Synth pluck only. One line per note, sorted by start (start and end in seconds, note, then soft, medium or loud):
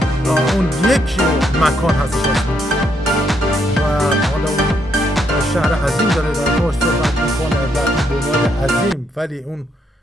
0.02 0.14 G6 loud
0.37 0.49 G6 loud
0.83 0.96 G6 medium
1.19 1.31 F6 loud
1.54 1.67 F6 medium
1.89 2.02 G6 loud
2.24 2.37 G6 loud
2.71 2.84 G6 loud
3.06 3.19 F6 loud
3.41 3.54 F6 medium
3.76 3.89 G6 loud
4.12 4.24 G6 loud
4.58 4.71 G6 loud
4.94 5.06 G6 medium
5.29 5.42 F6 loud
5.64 5.77 F6 loud
5.99 6.12 F6 loud
6.46 6.59 F6 medium
6.81 6.94 F6 loud
7.16 7.29 F6 medium
7.51 7.64 F6 loud
7.87 7.99 F6 loud
8.34 8.46 F6 loud
8.69 8.81 F6 loud